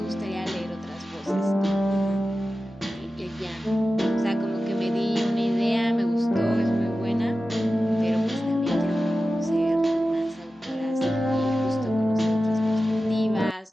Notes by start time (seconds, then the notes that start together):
Already playing: F2 F3 A3 C4 E4 G4
0.46 brush sweep, snare, hi-hat pedal
1.26 G3 D4 F4 A4, muted upright bass stroke
1.64 C2, brush sweep, snare
2.81 D#2, brush sweep, snare, hi-hat pedal
3.65 A3
3.98 E2 G3 A#3 D4 E4, brush sweep, snare
5.16 brush sweep, snare, hi-hat pedal
6.31 A1 A#2 G3 C#4, brush sweep
6.36 E4
7.50 A3, brush sweep, snare, hi-hat pedal
8.28 snare
8.33 C#4
8.66 D2 F3 A3 C4 D4, brush sweep, snare
8.71 E4
9.48 E4
9.84 brush sweep, snare, hi-hat pedal
10.62 muted upright bass stroke, snare
10.68 C4
11.01 A1 C4 D4 F4, brush sweep, snare
11.85 A3
12.19 brush sweep, snare, hi-hat pedal
13.01 A#1 A3
13.35 C2 G3 A#3 D4, brush sweep
13.39 A#3 D#4